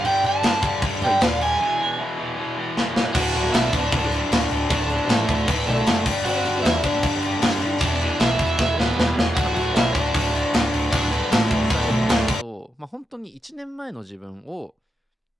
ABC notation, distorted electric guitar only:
X:1
M:4/4
L:1/8
Q:1/4=154
K:D
V:1 name="Distorted electric guitar" clef=bass
[G,,D,G,] [G,,D,G,] [G,,D,G,] [G,,D,G,] [G,,D,G,] [G,,D,G,] [G,,D,G,] [G,,D,G,] | [E,,B,,E,] [E,,B,,E,] [E,,B,,E,] [E,,B,,E,] [E,,B,,E,] [E,,B,,E,] [E,,B,,E,] [E,,B,,E,] | [D,,A,,D,] [D,,A,,D,] [D,,A,,D,] [D,,A,,D,] [D,,A,,D,] [D,,A,,D,] [D,,A,,D,] [D,,A,,D,] | [D,,A,,D,] [D,,A,,D,] [D,,A,,D,] [D,,A,,D,] [D,,A,,D,] [D,,A,,D,] [D,,A,,D,] [G,,D,G,] |
[G,,D,G,] [G,,D,G,] [G,,D,G,] [G,,D,G,] [G,,D,G,] [G,,D,G,] [G,,D,G,] [G,,D,G,] | [E,,B,,E,] [E,,B,,E,] [E,,B,,E,] [E,,B,,E,] [E,,B,,E,] [E,,B,,E,] [E,,B,,E,] [E,,B,,E,] | [D,,A,,D,] [D,,A,,D,] [D,,A,,D,] [D,,A,,D,] [D,,A,,D,] [D,,A,,D,] [D,,A,,D,] [D,,A,,D,] | [D,,A,,D,] [D,,A,,D,] [D,,A,,D,] [D,,A,,D,] [D,,A,,D,] [D,,A,,D,] [D,,A,,D,] [G,,D,G,] |]